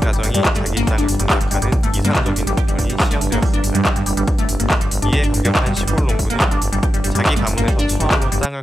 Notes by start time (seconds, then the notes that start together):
Already playing: G2
0.02 G4, kick, closed hi-hat
0.13 G1 G3, closed hi-hat
0.23 G1 G3, open hi-hat
0.34 G2 G3, closed hi-hat
0.45 kick, clap, closed hi-hat
0.56 G2 A3, closed hi-hat
0.66 F1, open hi-hat
0.77 G1 A#3, closed hi-hat
0.87 G3, kick, closed hi-hat
0.98 G1 D4, closed hi-hat
1.08 G1, open hi-hat
1.19 G1 G3, closed hi-hat
1.30 G4, kick, clap, open hi-hat
1.41 G1 G3, closed hi-hat
1.51 G1 G3, open hi-hat
1.62 G1 G3, closed hi-hat
1.72 kick, closed hi-hat
1.83 G1 A3, closed hi-hat
1.93 G1, open hi-hat
2.04 G2 A#3, closed hi-hat
2.15 G3, kick, clap, closed hi-hat
2.26 G2 D4, closed hi-hat
2.36 F1, open hi-hat
2.47 G1 G3, closed hi-hat
2.57 G4, kick, closed hi-hat
2.68 G1 G3, closed hi-hat
2.79 G1 G3, kick, open hi-hat
2.89 G1 G3, closed hi-hat
3.00 kick, clap, closed hi-hat
3.11 G1 A3, closed hi-hat
3.21 G1, open hi-hat
3.32 G1 A#3, closed hi-hat
3.42 G3, kick, closed hi-hat
3.53 G1 D4, closed hi-hat
3.64 G1, open hi-hat
3.75 G2 G3, closed hi-hat
3.85 G4, kick, clap, closed hi-hat
3.96 G2 G3, closed hi-hat
4.06 F1 G3, open hi-hat
4.17 G1 G3, closed hi-hat
4.27 kick, closed hi-hat
4.38 G1 A3, closed hi-hat
4.49 G1, open hi-hat
4.60 G1 A#3, closed hi-hat
4.70 F3, kick, clap, open hi-hat
4.81 G1 G3, closed hi-hat
4.91 G1, open hi-hat
5.02 G1 D4, closed hi-hat
5.13 G3, kick, closed hi-hat
5.24 G1 D4, closed hi-hat
5.34 G1, open hi-hat
5.45 G2 G3, closed hi-hat
5.55 G4, kick, clap, closed hi-hat
5.66 G2 G3, closed hi-hat
5.76 F1 G3, open hi-hat
5.87 G1 G3, closed hi-hat
5.98 kick, closed hi-hat
6.09 G1 A3, closed hi-hat
6.19 G1, kick, open hi-hat
6.30 G1 A#3, closed hi-hat
6.40 G3, kick, clap, closed hi-hat
6.51 G1 D4, closed hi-hat
6.62 G1, open hi-hat
6.72 G1 G3, closed hi-hat
6.83 G4, kick, closed hi-hat
6.94 G1 G3, closed hi-hat
7.04 G1 G3, open hi-hat
7.15 G2 G3, closed hi-hat
7.25 kick, clap, closed hi-hat
7.36 G2 A3, closed hi-hat
7.47 F1, open hi-hat
7.57 G1 A#3, closed hi-hat
7.68 G3, kick, closed hi-hat
7.79 G1 D4, closed hi-hat
7.89 G1, open hi-hat
8.00 G1 G3, closed hi-hat
8.10 G4, kick, clap, open hi-hat
8.21 G1 G3, closed hi-hat
8.32 G1 G3, open hi-hat